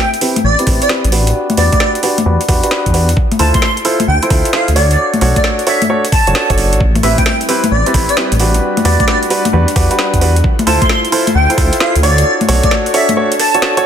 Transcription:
0.14 closed hi-hat
0.21 C4 E4 G4 B4, open hi-hat
0.36 closed hi-hat, high conga
0.44 A1 D5
0.59 C4 E4 G4 B4, closed hi-hat
0.67 A1 C4 E4 G4 B4, kick, cross-stick, open hi-hat
0.82 D5, closed hi-hat
0.89 C4 E4 G4 B4, snare
1.04 A1, closed hi-hat
1.12 D4 F#4 G4 B4, open hi-hat
1.27 closed hi-hat
1.50 closed hi-hat, high conga
1.57 E2 D4 F#4 G4 B4 D5, open hi-hat
1.72 D5, kick, closed hi-hat, high conga
1.80 D5, snare
1.95 closed hi-hat
2.03 D4 F#4 G4 B4, open hi-hat
2.18 closed hi-hat, high conga
2.26 E2 D4 F#4 G4 B4
2.41 closed hi-hat
2.48 E2 D4 F#4 G4 B4, kick, cross-stick, open hi-hat
2.63 D4 F#4 G4 B4, closed hi-hat
2.71 snare
2.86 E2, kick, closed hi-hat
2.94 D4 F#4 G4 B4, open hi-hat
3.09 closed hi-hat
3.17 kick
3.32 closed hi-hat, high conga
3.39 D2 E4 F4 A4 C5 A5, open hi-hat
3.54 C6, kick, closed hi-hat, high conga
3.62 C6, snare
3.77 closed hi-hat
3.85 E4 F4 A4 C5, open hi-hat
4.00 closed hi-hat, high conga
4.08 D2 G5
4.23 E4 F4 A4 C5, closed hi-hat
4.30 D2 E4 F4 A4 C5, kick, cross-stick, open hi-hat
4.45 closed hi-hat
4.53 E4 F4 A4 C5 F5, snare
4.68 D2, closed hi-hat
4.76 D4 F#4 A4 C#5 D5, open hi-hat
4.91 closed hi-hat
5.14 closed hi-hat, high conga
5.21 B1 D4 F#4 A4 C#5, open hi-hat
5.36 D5, kick, closed hi-hat, high conga
5.44 snare
5.59 closed hi-hat
5.67 D4 F#4 A4 C#5 E5, open hi-hat
5.82 closed hi-hat, high conga
5.90 D4 F#4 A4 C#5
6.05 closed hi-hat
6.12 A5, kick, cross-stick, open hi-hat
6.27 F#1 D4 F#4 A4 C#5, closed hi-hat
6.35 snare
6.50 F#1 D4 F#4 A4 C#5, kick, closed hi-hat
6.58 open hi-hat
6.73 A1, closed hi-hat
6.80 G3 C4 E4 B4, kick
6.95 closed hi-hat, high conga
7.03 A1 C4 E4 G4 B4 E5, open hi-hat
7.18 G5, kick, closed hi-hat, high conga
7.26 G5, snare
7.41 closed hi-hat
7.49 C4 E4 G4 B4, open hi-hat
7.64 closed hi-hat, high conga
7.71 A1 D5
7.86 C4 E4 G4 B4, closed hi-hat
7.94 A1 C4 E4 G4 B4, kick, cross-stick, open hi-hat
8.09 D5, closed hi-hat
8.17 C4 E4 G4 B4, snare
8.32 A1, closed hi-hat
8.40 D4 F#4 G4 B4, open hi-hat
8.54 closed hi-hat
8.62 D4 F#5
8.77 closed hi-hat, high conga
8.85 E2 D4 F#4 G4 B4 D5, open hi-hat
9.00 D5, kick, closed hi-hat, high conga
9.08 D5, snare
9.23 closed hi-hat
9.30 D4 F#4 G4 B4, open hi-hat
9.45 closed hi-hat, high conga
9.53 E2 D4 F#4 G4 B4
9.68 closed hi-hat
9.76 E2 D4 F#4 G4 B4, kick, cross-stick, open hi-hat
9.91 D4 F#4 G4 B4, closed hi-hat
9.99 snare
10.14 E2, kick, closed hi-hat
10.21 D4 F#4 G4 B4, open hi-hat
10.36 closed hi-hat
10.44 E4 F4 A4 C5, kick
10.59 closed hi-hat, high conga
10.67 D2 E4 F4 A4 C5 A5, open hi-hat
10.82 C6, kick, closed hi-hat, high conga
10.89 C6, snare
11.05 closed hi-hat
11.12 E4 F4 A4 C5, open hi-hat
11.27 closed hi-hat, high conga
11.35 D2 G5
11.50 E4 F4 A4 C5, closed hi-hat
11.58 D2 E4 F4 A4 C5, kick, cross-stick, open hi-hat
11.73 closed hi-hat
11.80 E4 F4 A4 C5 F5, snare
11.95 D2, closed hi-hat
12.03 D4 F#4 A4 C#5 D5, open hi-hat
12.18 closed hi-hat
12.26 D4 F#4 A4 C#5
12.41 closed hi-hat, high conga
12.48 B1 D4 F#4 A4 C#5, open hi-hat
12.63 D5, kick, closed hi-hat, high conga
12.71 snare
12.86 closed hi-hat
12.94 D4 F#4 A4 C#5 E5, open hi-hat
13.09 closed hi-hat, high conga
13.17 D4 F#4 A4 C#5
13.32 closed hi-hat
13.39 A5, cross-stick, open hi-hat
13.54 D4 F#4 A4 C#5, closed hi-hat
13.62 snare
13.77 D4 F#4 A4 C#5, cross-stick, closed hi-hat

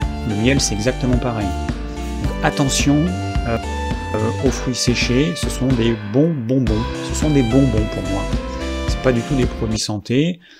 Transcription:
Already playing: D4 F4 A4
0.01 D2 D3 A3 D4 F4 A4 F5, kick, closed hi-hat
0.29 F4 G5, open hi-hat
0.43 D2 D4 F4 A4
0.57 A1 G4, kick, snare, closed hi-hat
0.71 A4
0.85 G1 D4, open hi-hat
0.99 D4 F4 A4
1.13 F4 F5, kick, closed hi-hat
1.40 D2 A3 D4 F4 A4, open hi-hat
1.68 A1 A3 D4 F4 A4, kick, snare, closed hi-hat
1.95 B1 A3 D4 F4 A4, open hi-hat
2.23 G1 G3 B3 D4 G4 A4 D5, kick, closed hi-hat
2.52 G4, open hi-hat
2.66 G1 D4 G4 A4
2.79 D2 B4, kick, snare, closed hi-hat
3.07 G2 D4 F5, open hi-hat
3.21 D4 G4 A4
3.35 D2 G4, kick, closed hi-hat
3.62 D2 B3 D4 G4 A4 A5, open hi-hat
3.77 B4
3.90 F2 B3 D4 G4 A4, kick, snare, closed hi-hat
4.18 G2 B3 D4 G4 A4 B4, open hi-hat
4.39 E5
4.46 G1 G3 B3 D4 G4 A4 D5, kick, snare, crash
4.87 G1 D4 G4 A4, kick, snare
5.01 G1 D4 G4 A4, kick, snare
5.43 G1 D4 G4 A4, kick, snare
5.70 G1 B3 D4 G4 A4, kick, snare, crash
6.67 C2 C3 E3 G3 C4 E4 B4, kick, crash
6.94 E4, open hi-hat
7.08 C2 G3 C4 E4 B4
7.22 G1 B4 G5, kick, snare, clap, hi-hat pedal, ride
7.49 B1 C4 E5, open hi-hat
7.77 G1 B4 E5, kick, hi-hat pedal, ride
8.04 G1 G3 C4 D4 E4 B4 E5, clap, open hi-hat
8.18 E4
8.32 B1 G3 C4 E4 B4 C5, kick, snare, clap, hi-hat pedal, ride
8.60 C2 G3 C4 E4 B4 D5, open hi-hat
8.87 F1 D3 F3 G#3 C4 D4 F4 C5, kick, hi-hat pedal, ride
9.15 F4, open hi-hat
9.29 F1 D4 F4 C5
9.42 C2 C5, kick, snare, clap, hi-hat pedal, ride
9.71 B1 D4, open hi-hat

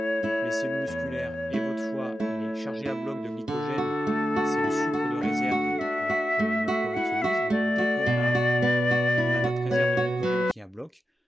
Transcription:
Already playing: A3 E4 C#5
0.23 A3 E4
0.88 E2
1.53 A3 E4
2.20 A3 E4
2.85 A3 E4
3.46 D3 A4
3.78 F#4
4.07 A3
4.36 F#4
4.64 E4
4.93 F#4
5.22 A3 F#5
5.51 F#4
5.79 D4 E5
6.10 F#4
6.39 A3
6.68 F#4
6.94 E4 F#5
7.22 F#4 E5
7.50 A3 D5
7.78 F#4
8.06 B2
8.35 F#4
8.62 B3
8.91 F#4
9.18 E4
9.44 F#4
9.70 B3 C#5
9.97 F#4
10.22 F#3 B4

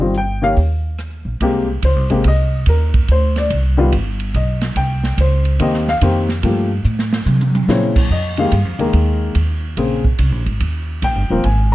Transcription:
Already playing: G1 D#5
0.00 D#3 G3 C4 F4
0.14 G5, closed hi-hat
0.42 D#3 A#3 C#4 G4 F5
0.57 D#2, kick, open hi-hat
0.98 cross-stick, closed hi-hat
1.25 A#1
1.40 C2 C3 G#3 A#3 G4, kick, ride
1.82 C#2 C5, kick, hi-hat pedal, ride
1.96 C2
2.10 G#1 C3 G#3 A#3 G4, ride
2.24 C2 D#5, kick, ride
2.66 D#2 A#4, kick, hi-hat pedal, ride
2.94 kick, ride
3.08 D2 C5, kick, ride
3.36 D5, snare, ride
3.50 C2, kick, hi-hat pedal, ride
3.77 D#3 G3 B3 F4
3.92 G1, kick, ride
4.20 ride
4.34 B1 D#5, kick, hi-hat pedal, ride
4.61 snare, ride
4.76 C2 G5, kick, ride
5.04 snare
5.17 C#2 C5, kick, hi-hat pedal, ride
5.45 ride
5.59 D#2 D#3 A#3 C4 G4 D#5, kick, ride
5.73 snare
5.88 F5, snare
6.01 F2 D#3 A#3 C4 G4, kick, hi-hat pedal, ride
6.29 snare
6.43 G2 F3 A3 A#3 G4, kick, ride
6.84 A2, hi-hat pedal
6.99 snare
7.13 snare
7.26 C3, high tom
7.41 high tom
7.55 high tom
7.68 A#2 C#3 A#3 C4 E4 C#5, snare, hi-hat pedal
7.96 kick, crash
8.10 F2 D#5, kick
8.37 D#3 G#3 A#3 G4 F5, ride
8.52 G2, kick, hi-hat pedal, ride
8.65 F2
8.79 D#2 D#3 G#3 A#3 A#4, ride
8.93 D#2, kick, ride
9.35 D#2, kick, hi-hat pedal, ride
9.77 A#1 C#3 A#3 C4 G#4, kick, ride
10.05 kick
10.19 C2, kick, hi-hat pedal, ride
10.32 A#1
10.46 G#1, ride
10.60 D#2, kick, ride
11.02 A#1 G5, kick, hi-hat pedal, ride
11.15 G1
11.30 D#1 F3 A#3 C4 A#4
11.44 G#1 G#5, kick, ride

